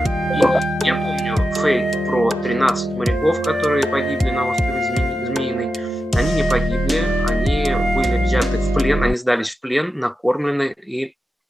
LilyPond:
<<
  \new Staff \with { instrumentName = "Flute" } { \time 4/4 \key ees \lydian \tempo 4 = 79 g''4 g''8. ees''4.~ ees''16 r8 | c''8 d''8 ees''8 f''2 r8 | ees''8. c''16 d''8 ees''16 f''4.~ f''16 r8 | }
  \new Staff \with { instrumentName = "Tine electric piano" } { \time 4/4 \key ees \lydian <g f' ees''>4 <g f' ees''>4 <g f' a'>8 <g f' c''>8 <g f' ees''>4 | <a f' c''>4 <a f' c''>4 <a f' c''>8 <a f' c''>8 <a f' c''>4 | <g f' ees''>4 <g ees' f'>4 <g f' ees''>8 <g f' c''>8 <g f' ees''>4 | }
  \new Staff \with { instrumentName = "Tine electric piano" } { \clef bass \time 4/4 \key ees \lydian <ees, ees>1 | f,1 | ees4. r2 r8 | }
  \new Staff \with { instrumentName = "Sub bass" } { \clef bass \time 4/4 \key ees \lydian r1 | r1 | ees,,8. ees,,4.~ ees,,16 bes,,8 g,,8 ees,,8 | }
  \new DrumStaff \with { instrumentName = "Drums" } \drummode { \time 4/4 <hh bd>8 hh16 hh16 <hh ss>8 hh16 <hh bd>16 hh8 hh8 <hh ss>8 hh8 | <hh bd>8 hh16 hh16 <hh ss>8 <hh bd>8 <hh bd>8 <hh bd>8 <hh ss>8 hh8 | <cymc hh bd>8 hh8 <hh sn>8 hh16 <hh bd>16 hh8 <hh sn>8 <hh sn>8 hh8 | }
>>